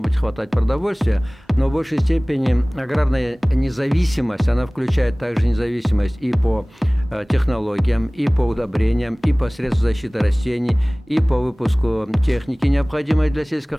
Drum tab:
BD |o-o-o-o-|o-o-o-o-|o-o-o-o-|o-o-o-o-|

BD |o-o-o-o-|o-o-o-o-|o-o-o-o-|